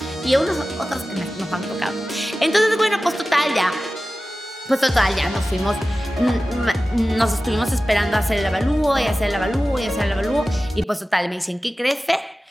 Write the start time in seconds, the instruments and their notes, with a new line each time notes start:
Already playing: analog synth pad D#3 D#4 F#4 A#4, riser
0.00 sub bass D#2, supersaw synth A#3 D#4 F#4 D#5 G#5, grand piano D#4 A#4, muted trumpet D#5, cross-stick, open hi-hat
0.12 closed hi-hat
0.23 sub bass D#2, muted trumpet F5, snare, closed hi-hat
0.35 closed hi-hat
0.46 sub bass D#2, grand piano F#3 A#3 D#4 A#4, muted trumpet F#5, open hi-hat
0.58 supersaw synth A#3 D#4 F#4 D#5 F5, closed hi-hat
0.70 sub bass D#2, snare, closed hi-hat
0.81 grand piano F#3 A#3 D#4 A#4, supersaw synth A#3 D#4 F#4 D#5 G#5, closed hi-hat
0.93 sub bass D#2, supersaw synth A#3 D#4 F#4 D#5 F#5, open hi-hat
1.05 closed hi-hat
1.16 sub bass G#1, grand piano G#2 G#3 A#3 D#4 A#4, supersaw synth G#3 A#3 D#4 A#4 D#5, analog synth pad G#3 A#3, muted trumpet F#4, snare, closed hi-hat
1.28 closed hi-hat
1.40 sub bass G#1, snare, open hi-hat
1.51 grand piano G#2 G#3 A#3 D#4 A#4, supersaw synth G#3 A#3 D#4 A#4 D#5, closed hi-hat
1.63 sub bass G#1, muted trumpet G#4, snare, closed hi-hat
1.75 closed hi-hat
1.86 sub bass G#1, grand piano G#2 G#3 A#3 D#4 A#4, supersaw synth G#3 A#3 D#4 A#4 F5, muted trumpet A#4, snare, open hi-hat
1.98 closed hi-hat
2.09 sub bass G#1, muted trumpet C#5, snare, closed hi-hat
2.21 closed hi-hat
2.32 sub bass G#1, grand piano G#2 G#3 A#3 D#4 A#4, muted trumpet D#5, snare, open hi-hat
2.44 supersaw synth G#3 A#3 D#4 A#4 C#5, closed hi-hat
2.56 sub bass G#1, snare, closed hi-hat
2.67 grand piano G#2 G#3 A#3 D#4 A#4, supersaw synth G#3 A#3 D#4 A#4 F5, closed hi-hat
2.79 sub bass G#1, supersaw synth G#3 A#3 D#4 A#4 D#5, snare, open hi-hat
2.91 closed hi-hat
3.02 sub bass D#2, analog synth pad D#3 F#4 A#4, grand piano F#3 A#3 D#4 A#4, supersaw synth A#3 D#4 F#4 D#5 F#5, muted trumpet A#4, snare, closed hi-hat
3.14 snare, closed hi-hat
3.26 sub bass D#2, snare, open hi-hat
3.37 grand piano F#3 A#3 D#4 A#4, supersaw synth A#3 D#4 F#4 D#5 F#5, snare, closed hi-hat
3.49 sub bass D#2, muted trumpet C#5, snare, closed hi-hat
3.61 snare, closed hi-hat
3.72 sub bass D#2, grand piano F#3 A#3 D#4 A#4, supersaw synth A#3 D#4 F#4 D#5 G#5, muted trumpet D#5, snare, open hi-hat
3.84 snare, closed hi-hat
3.95 muted trumpet F5
4.19 muted trumpet F#5
4.88 sub bass C#2, analog synth pad C#3 C#4 F4 G#4, supersaw synth G#3 C#4 F4 C#5 F5, analog synth lead F5, kick, closed hi-hat, crash, ride, downlifter, cabasa
5.00 closed hi-hat, cabasa
5.12 sub bass C#2, open hi-hat, cabasa
5.23 supersaw synth G#3 C#4 F4 C#5 F5, analog synth lead F5, closed hi-hat, cabasa
5.35 sub bass C#2, kick, clap, closed hi-hat, ride, cabasa
5.47 closed hi-hat, cabasa
5.58 sub bass C#2, supersaw synth G#3 C#4 F4 C#5 G#5, analog synth lead G#5, open hi-hat, cabasa
5.70 closed hi-hat, cabasa
5.82 sub bass C#2, kick, cross-stick, closed hi-hat, ride, cabasa
5.93 closed hi-hat, cabasa
6.05 sub bass C#2, open hi-hat, cabasa
6.16 supersaw synth G#3 C#4 F4 C#5 D#5, analog synth lead D#5, closed hi-hat, cabasa
6.28 sub bass C#2, kick, clap, closed hi-hat, ride, cabasa
6.40 supersaw synth G#3 C#4 F4 C#5 G#5, analog synth lead G#5, cross-stick, closed hi-hat, cabasa
6.51 sub bass C#2, supersaw synth G#3 C#4 F4 C#5 F5, analog synth lead F5, open hi-hat, cabasa
6.63 closed hi-hat, cabasa
6.75 sub bass D#2, analog synth pad D#3 D#4 F#4 A#4, supersaw synth A#3 D#4 F#4 D#5 F#5, analog synth lead F#5, kick, closed hi-hat, ride, cabasa
6.86 closed hi-hat, cabasa
6.98 sub bass D#2, open hi-hat, cabasa
7.09 supersaw synth A#3 D#4 F#4 D#5 F#5, analog synth lead F#5, closed hi-hat, cabasa
7.21 sub bass D#2, kick, clap, closed hi-hat, ride, cabasa
7.33 closed hi-hat, cabasa
7.44 sub bass D#2, supersaw synth A#3 D#4 F#4 D#5 G#5, analog synth lead G#5, open hi-hat, cabasa
7.56 closed hi-hat, cabasa
7.68 sub bass D#2, kick, closed hi-hat, ride, cabasa
7.79 closed hi-hat, cabasa
7.91 sub bass D#2, open hi-hat, cabasa
8.03 supersaw synth A#3 D#4 F#4 D#5 F5, analog synth lead F5, closed hi-hat, cabasa
8.14 sub bass D#2, kick, clap, closed hi-hat, ride, cabasa
8.26 supersaw synth A#3 D#4 F#4 D#5 G#5, analog synth lead G#5, closed hi-hat, cabasa
8.37 sub bass D#2, supersaw synth A#3 D#4 F#4 D#5 F#5, analog synth lead F#5, open hi-hat, cabasa
8.49 closed hi-hat, cabasa
8.61 sub bass G#1, analog synth pad G#3 A#3, supersaw synth G#3 A#3 D#4 A#4 D#5, analog synth lead D#5, kick, closed hi-hat, ride, cabasa
8.72 closed hi-hat, cabasa
8.84 sub bass G#1, open hi-hat, cabasa
8.96 supersaw synth G#3 A#3 D#4 A#4 D#5, analog synth lead D#5, closed hi-hat, cabasa
9.07 sub bass G#1, kick, clap, closed hi-hat, ride, cabasa
9.19 closed hi-hat, cabasa
9.30 sub bass G#1, supersaw synth G#3 A#3 D#4 A#4 F5, analog synth lead F5, open hi-hat, cabasa
9.42 closed hi-hat, cabasa
9.54 sub bass G#1, kick, cross-stick, closed hi-hat, ride, cabasa
9.65 closed hi-hat, cabasa
9.77 sub bass G#1, open hi-hat, cabasa
9.89 supersaw synth G#3 A#3 D#4 A#4 C#5, analog synth lead C#5, closed hi-hat, cabasa
10.00 sub bass G#1, kick, clap, closed hi-hat, ride, cabasa
10.12 supersaw synth G#3 A#3 D#4 A#4 F5, analog synth lead F5, cross-stick, closed hi-hat, cabasa
10.23 sub bass G#1, supersaw synth G#3 A#3 D#4 A#4 D#5, analog synth lead D#5, open hi-hat, cabasa
10.35 closed hi-hat, cabasa
10.47 sub bass D#2, analog synth pad D#3 F#4 A#4, supersaw synth A#3 D#4 F#4 D#5 F#5, analog synth lead F#5, kick, closed hi-hat, ride, cabasa
10.58 closed hi-hat, cabasa
10.70 sub bass D#2, open hi-hat, cabasa